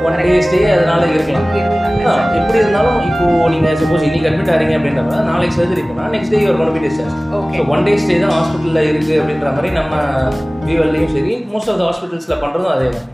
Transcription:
0.00 1.33 D#2 medium
0.00 0.60 D#3 medium
0.00 0.97 C4 medium
0.00 0.25 D#4 medium
0.00 0.61 G#4 medium
0.00 0.27 C5 medium
0.26 1.29 D#4 medium
0.26 0.44 D#5 medium
0.44 0.62 C5 medium
0.61 1.33 D#3 medium
0.61 1.29 G#4 medium
0.61 0.94 D#5 medium
0.99 1.29 C4 medium
1.33 2.72 F2 medium
1.33 2.04 F3 medium
1.33 2.76 G#3 medium
1.33 2.05 C4 medium
1.33 1.51 D#5 medium
1.37 1.69 G#4 medium
1.51 1.68 F5 medium
1.69 2.40 G#4 medium
1.69 1.87 F5 medium
1.84 2.22 G5 medium
2.05 2.71 F3 medium
2.05 2.72 C4 medium
2.20 2.39 F5 medium
2.38 2.72 G#4 medium
2.38 2.57 G5 medium
2.56 2.75 G#5 loud
2.73 4.17 D#2 medium
2.73 4.14 C#4 medium
2.73 3.11 G5 medium
3.10 3.82 G4 medium
3.10 3.25 F5 medium
3.27 3.46 F5 medium
3.45 4.89 D#3 medium
3.45 4.14 D#4 medium
3.45 3.54 G5 medium
3.63 4.13 D#5 medium
3.84 4.15 G4 medium
4.18 7.04 D#2 medium
4.18 6.68 A#3 medium
4.55 5.26 G4 soft
4.90 6.33 D#3 medium
4.90 5.98 D#4 medium
5.27 6.33 F4 soft
5.63 6.33 A#2 medium
5.98 7.77 D#4 soft
6.33 7.76 D#3 soft
6.33 7.00 G4 soft
6.70 7.00 A#3 soft
7.04 9.89 D#2 medium
7.04 9.54 A#3 medium
7.42 8.12 G4 medium
7.77 9.18 D#3 medium
7.77 8.12 D#4 medium
8.13 8.30 D#4 medium
8.30 9.19 F4 soft
8.48 9.19 A#2 medium
8.86 9.87 D#4 soft
9.19 10.61 D#3 medium
9.19 9.86 G4 soft
9.56 9.86 A#3 medium
9.90 11.29 D#2 medium
9.90 11.29 C4 medium
10.26 10.96 G#4 soft
10.62 11.29 D#3 medium
10.62 11.29 D#4 medium
10.97 11.29 G#4 medium

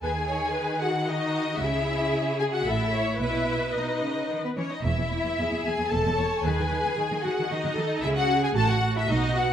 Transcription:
0.01 0.51 D#2 soft
0.01 1.57 D#3 soft
0.01 0.80 G#4 medium
0.01 0.09 B4 soft
0.01 0.79 G#5 medium
0.28 0.54 C#5 soft
0.54 0.80 B4 soft
0.81 1.08 F#4 soft
0.81 0.89 G#4 soft
0.81 1.07 F#5 medium
1.07 1.60 D#4 medium
1.07 1.59 F#4 soft
1.07 1.60 D#5 medium
1.59 2.09 C#2 soft
1.59 2.62 C#3 medium
1.59 2.39 E4 medium
1.59 2.67 G#4 medium
1.59 2.39 E5 medium
2.38 2.53 G#4 medium
2.38 2.44 G#5 medium
2.53 2.67 F#4 medium
2.53 2.66 F#5 medium
2.66 3.17 A1 soft
2.66 3.19 A2 medium
2.66 3.21 E4 medium
2.66 2.94 A4 medium
2.66 3.18 E5 medium
2.93 3.20 C#5 medium
3.19 3.71 B1 soft
3.19 3.70 B2 soft
3.19 3.75 E4 medium
3.19 4.54 B4 medium
3.19 3.73 E5 medium
3.73 4.01 B2 soft
3.73 4.43 D#4 soft
3.73 4.42 D#5 medium
4.02 4.30 C#3 soft
4.30 4.38 D#3 medium
4.43 4.49 B3 soft
4.43 4.49 B4 soft
4.57 4.65 E3 soft
4.57 4.71 C#4 soft
4.57 4.70 C#5 soft
4.71 4.85 D#4 soft
4.71 4.85 D#5 medium
4.83 4.97 E1 soft
4.83 4.89 E2 medium
4.83 5.65 E4 medium
4.83 5.63 E5 medium
4.97 5.03 E2 soft
5.10 5.16 E2 soft
5.24 5.30 E2 soft
5.38 5.44 E2 medium
5.38 5.88 G#4 soft
5.51 5.57 E2 soft
5.64 5.70 E2 soft
5.64 5.91 G#4 soft
5.64 5.91 G#5 medium
5.78 5.83 E2 soft
5.90 6.04 E1 medium
5.90 5.97 E2 medium
5.90 6.17 A4 soft
5.90 6.45 A4 medium
5.90 6.44 A5 medium
6.05 6.10 E2 soft
6.17 6.24 E2 soft
6.17 6.44 C#5 soft
6.43 6.57 D#2 medium
6.43 6.50 D#3 medium
6.43 7.24 G#4 medium
6.43 6.96 B4 medium
6.43 7.23 G#5 medium
6.58 6.64 D#3 soft
6.71 6.76 D#3 soft
6.84 6.90 D#3 soft
6.96 7.02 D#3 medium
6.96 7.48 G#4 medium
7.11 7.16 D#3 soft
7.23 7.29 D#3 soft
7.23 7.50 F#4 medium
7.23 7.49 F#5 medium
7.38 7.43 D#3 soft
7.50 7.55 D#3 medium
7.50 8.02 D#4 medium
7.50 7.76 F#4 soft
7.50 8.03 D#5 medium
7.64 7.69 D#3 soft
7.76 7.82 D#3 soft
7.76 8.03 A4 medium
8.02 8.52 C#2 medium
8.02 8.52 C#3 medium
8.02 8.16 E4 medium
8.02 8.56 G#4 medium
8.02 8.07 E5 medium
8.15 8.42 F#4 medium
8.15 8.41 F#5 medium
8.42 8.55 G#4 medium
8.42 8.49 G#5 medium
8.56 9.05 A1 medium
8.56 9.08 A2 medium
8.56 9.09 F#4 medium
8.56 8.69 A4 medium
8.56 8.69 A5 medium
8.68 8.77 F#4 medium
8.68 8.95 F#5 medium
8.96 9.01 E4 medium
8.96 9.10 E5 medium
9.08 9.52 B1 medium
9.08 9.52 B2 medium
9.08 9.35 D#4 medium
9.08 9.52 F#4 medium
9.08 9.37 D#5 medium
9.35 9.43 F#4 medium
9.35 9.52 F#5 medium

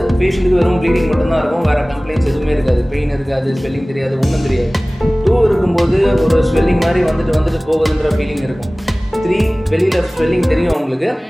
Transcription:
0.00 0.12 E3 soft
0.00 0.10 F3 medium
0.00 0.11 G3 soft
0.00 0.12 B3 medium
0.00 0.11 C4 medium
0.00 0.32 F4 medium
0.00 0.12 B4 medium
0.00 0.12 C5 medium
0.09 0.31 F1 medium
0.09 0.84 F3 soft
0.09 0.61 A3 soft
0.09 0.84 C4 soft
0.09 kick medium
0.35 0.56 F1 medium
0.61 0.83 F1 medium
0.61 0.86 A3 medium
0.61 0.88 A4 medium
0.61 kick medium
0.87 1.08 F1 medium
0.87 1.12 B3 medium
0.87 1.14 B4 medium
1.13 1.34 F1 medium
1.13 1.36 F3 soft
1.13 1.37 A3 soft
1.13 2.15 C4 medium
1.13 3.68 C5 medium
1.13 kick medium
1.38 1.60 F2 medium
1.65 1.86 F1 medium
1.65 kick loud
1.90 2.11 G1 medium
2.15 2.38 F1 medium
2.15 3.44 F3 soft
2.15 3.45 A3 soft
2.15 3.45 C4 soft
2.15 kick medium
2.42 2.63 F1 medium
2.68 2.90 F1 medium
2.68 kick loud
2.94 3.15 F1 medium
3.46 3.69 F3 soft
3.46 3.69 A3 soft
3.46 3.70 C4 soft
4.22 4.45 F1 medium
4.22 4.57 G3 soft
4.22 4.58 A3 soft
4.22 4.58 F4 soft
4.22 kick medium
4.22 crash medium
4.49 4.70 F1 medium
4.49 floor tom medium
4.75 4.96 F1 medium
4.75 kick loud
4.75 snare loud
5.00 5.22 F1 medium
5.00 5.51 A3 medium
5.00 6.00 A4 medium
5.27 5.48 F1 loud
5.27 kick medium
5.52 5.73 F2 medium
5.52 5.76 G3 soft
5.52 5.76 A3 soft
5.52 5.76 F4 soft
5.78 6.00 F1 medium
5.78 kick loud
5.78 snare medium
6.03 6.25 G1 medium
6.03 6.28 B3 medium
6.03 6.31 B4 medium
6.30 6.52 F1 medium
6.30 6.54 C4 medium
6.30 6.57 C5 medium
6.30 kick loud
6.30 closed hi-hat medium
6.54 6.77 F1 medium
6.54 8.07 G3 medium
6.54 7.29 A3 soft
6.54 7.29 F4 medium
6.54 8.07 G4 medium
6.54 closed hi-hat medium
6.54 floor tom medium
6.82 7.04 F1 medium
6.82 kick loud
6.82 snare loud
6.82 closed hi-hat medium
7.08 7.29 F1 medium
7.08 closed hi-hat medium
7.33 7.55 F1 medium
7.33 kick medium
7.33 closed hi-hat medium
7.60 7.81 F2 medium
7.60 closed hi-hat medium
7.73 closed hi-hat soft
7.85 8.06 F1 medium
7.85 kick loud
7.85 snare loud
7.85 closed hi-hat medium
8.10 8.54 G1 medium
8.10 10.14 G3 soft
8.10 9.14 A3 soft
8.10 10.14 D4 medium
8.10 kick medium
8.10 closed hi-hat medium
8.37 closed hi-hat medium
8.62 8.84 G1 medium
8.62 closed hi-hat medium
8.62 floor tom medium
8.88 9.10 G1 medium
8.88 kick loud
8.88 snare medium
8.88 closed hi-hat medium
9.13 9.36 G1 medium
9.13 10.15 A3 medium
9.13 10.13 A4 medium
9.13 closed hi-hat medium
9.40 9.62 G1 medium
9.40 kick medium
9.40 closed hi-hat medium
9.66 9.87 G2 medium
9.66 closed hi-hat medium
9.80 closed hi-hat soft
9.92 10.13 G1 medium
9.92 kick medium
9.92 snare loud
9.92 closed hi-hat medium
10.16 10.39 F1 medium
10.16 10.43 B3 medium
10.16 10.41 B4 medium
10.16 closed hi-hat medium
10.42 10.65 G1 loud
10.42 10.68 C4 medium
10.42 10.70 C5 medium
10.42 kick loud
10.42 closed hi-hat medium
10.69 10.73 G1 medium
10.69 10.73 G4 medium
10.69 floor tom medium

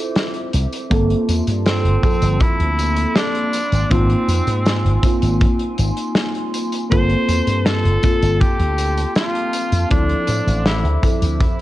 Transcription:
0.00 0.86 C4 medium
0.00 0.86 E4 medium
0.00 0.87 F4 medium
0.00 0.87 A4 medium
0.00 0.88 C5 medium
0.00 0.88 E5 medium
0.00 0.88 D6 medium
0.15 snare loud
0.15 closed hi-hat medium
0.15 tambourine soft
0.34 closed hi-hat soft
0.53 0.65 C2 medium
0.53 closed hi-hat loud
0.53 tambourine medium
0.72 closed hi-hat medium
0.72 tambourine soft
0.90 1.14 G1 loud
0.90 1.99 A#3 loud
0.90 9.87 A#3 medium
0.90 1.99 C4 medium
0.90 2.00 F4 medium
0.90 2.00 A4 loud
0.90 3.51 A5 medium
0.90 9.87 C6 medium
0.90 kick loud
0.90 closed hi-hat medium
0.90 tambourine soft
1.10 closed hi-hat soft
1.29 1.40 E2 medium
1.29 closed hi-hat loud
1.29 tambourine medium
1.47 1.86 G2 medium
1.47 closed hi-hat medium
1.47 tambourine soft
1.66 2.43 C4 loud
1.66 snare loud
1.66 closed hi-hat medium
1.66 tambourine soft
1.85 1.96 G1 medium
1.85 closed hi-hat soft
2.02 3.52 F3 medium
2.02 3.51 A#3 medium
2.02 3.51 C4 medium
2.02 3.52 A4 loud
2.02 kick loud
2.02 closed hi-hat medium
2.02 tambourine medium
2.22 2.40 G1 loud
2.22 closed hi-hat medium
2.22 tambourine soft
2.40 3.18 E4 loud
2.40 muted slap bass stroke soft
2.40 kick loud
2.40 closed hi-hat medium
2.40 tambourine soft
2.60 3.04 D2 medium
2.60 closed hi-hat medium
2.79 closed hi-hat medium
2.79 tambourine medium
2.97 closed hi-hat medium
2.97 tambourine soft
3.16 3.93 D4 loud
3.16 snare loud
3.16 closed hi-hat medium
3.16 tambourine soft
3.35 closed hi-hat soft
3.53 6.88 G#5 medium
3.53 closed hi-hat loud
3.53 tambourine medium
3.72 3.84 G#1 medium
3.72 closed hi-hat medium
3.72 tambourine soft
3.90 4.14 G#1 medium
3.90 4.98 A#3 medium
3.90 4.99 C4 medium
3.90 5.41 C4 loud
3.90 4.99 D#4 medium
3.90 5.00 F4 medium
3.90 kick loud
3.90 closed hi-hat medium
3.90 tambourine soft
4.10 closed hi-hat soft
4.28 4.40 F2 medium
4.28 closed hi-hat loud
4.28 tambourine medium
4.47 4.86 G#2 medium
4.47 closed hi-hat medium
4.47 tambourine soft
4.66 snare loud
4.66 closed hi-hat medium
4.66 tambourine soft
4.85 4.96 G#1 loud
4.85 closed hi-hat soft
5.02 6.86 A#3 medium
5.02 6.86 C4 medium
5.02 6.87 D#4 medium
5.02 6.87 F4 medium
5.02 kick loud
5.02 closed hi-hat loud
5.02 tambourine medium
5.22 5.45 G#1 loud
5.22 closed hi-hat medium
5.22 tambourine soft
5.40 kick loud
5.40 closed hi-hat medium
5.40 tambourine soft
5.59 closed hi-hat soft
5.78 5.90 G#1 medium
5.78 closed hi-hat medium
5.78 tambourine medium
5.97 closed hi-hat medium
5.97 tambourine soft
6.15 snare loud
6.15 closed hi-hat medium
6.15 tambourine soft
6.35 closed hi-hat soft
6.54 closed hi-hat medium
6.54 tambourine medium
6.72 closed hi-hat medium
6.72 tambourine soft
6.90 7.14 G1 medium
6.90 7.98 A#3 loud
6.90 7.99 C4 medium
6.90 7.99 F4 medium
6.90 8.00 A4 loud
6.90 7.68 C5 loud
6.90 9.88 A5 medium
6.90 kick loud
6.90 closed hi-hat medium
6.90 tambourine soft
7.10 closed hi-hat soft
7.28 7.40 E2 medium
7.28 closed hi-hat loud
7.28 tambourine medium
7.47 7.87 G2 medium
7.47 closed hi-hat medium
7.47 tambourine soft
7.66 8.43 A4 loud
7.66 snare loud
7.66 closed hi-hat medium
7.66 tambourine soft
7.85 7.96 G1 medium
7.85 closed hi-hat soft
8.02 9.86 A#3 medium
8.02 9.86 C4 medium
8.02 9.87 F4 medium
8.02 9.87 A4 medium
8.02 kick loud
8.02 closed hi-hat loud
8.02 tambourine medium
8.22 8.41 G1 loud
8.22 closed hi-hat medium
8.22 tambourine soft
8.41 9.16 G4 loud
8.41 kick loud
8.41 closed hi-hat medium
8.41 tambourine soft
8.60 9.04 D2 loud
8.60 closed hi-hat soft
8.78 closed hi-hat loud
8.78 tambourine medium
8.97 closed hi-hat medium
8.97 tambourine soft
9.15 9.87 F4 loud
9.15 snare loud
9.15 closed hi-hat medium
9.15 tambourine soft
9.35 closed hi-hat soft
9.53 closed hi-hat loud
9.53 tambourine medium
9.72 9.84 F2 medium
9.72 closed hi-hat medium
9.72 tambourine soft
9.90 10.14 D2 medium
9.90 10.99 F3 medium
9.90 10.98 C4 medium
9.90 10.62 D4 loud
9.90 10.99 E4 medium
9.90 11.00 A4 medium
9.90 11.61 C5 medium
9.90 11.61 E5 medium
9.90 11.61 D6 medium
9.90 kick loud
9.90 closed hi-hat medium
9.90 tambourine soft
10.10 closed hi-hat soft
10.27 10.40 A2 medium
10.27 closed hi-hat medium
10.27 tambourine medium
10.47 10.85 A1 medium
10.47 closed hi-hat medium
10.47 tambourine soft
10.66 11.11 E4 medium
10.66 snare loud
10.66 closed hi-hat medium
10.66 tambourine soft
10.85 10.96 D2 loud
10.85 closed hi-hat soft
11.02 11.61 F3 medium
11.02 11.61 C4 medium
11.02 11.61 E4 medium
11.02 11.61 A4 medium
11.02 kick loud
11.02 closed hi-hat medium
11.02 tambourine medium
11.22 11.45 D2 loud
11.22 closed hi-hat medium
11.22 tambourine soft
11.40 11.61 E4 medium
11.40 kick loud
11.40 closed hi-hat medium
11.40 tambourine soft

